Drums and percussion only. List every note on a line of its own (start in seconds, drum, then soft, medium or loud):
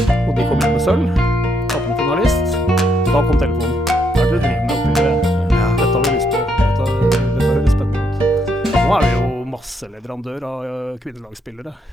0.07 kick loud
0.61 clap medium
1.16 kick loud
1.70 clap loud
2.25 kick loud
2.51 tambourine medium
2.78 clap medium
3.06 tambourine medium
3.33 kick loud
3.60 tambourine medium
3.88 clap loud
4.15 kick medium
4.15 tambourine medium
4.69 tambourine medium
4.96 clap medium
5.23 tambourine medium
5.50 kick loud
5.78 tambourine medium
6.05 clap loud
6.31 tambourine medium
6.58 kick loud
6.86 tambourine medium
7.12 clap medium
7.40 tambourine medium
7.67 kick loud
8.64 snare medium
8.75 kick loud
8.75 snare medium
9.02 kick loud
9.02 crash medium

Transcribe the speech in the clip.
Og de kom hjem med sølv. Tappende finalist. Da kom telefonen. Hva er det du Ja. driver med oppe i Høe? Ja. Dette har vi lyst på. Dette, dette høres spennende ut. Og nå er vi jo masseleverandør av kvinnelagsspillere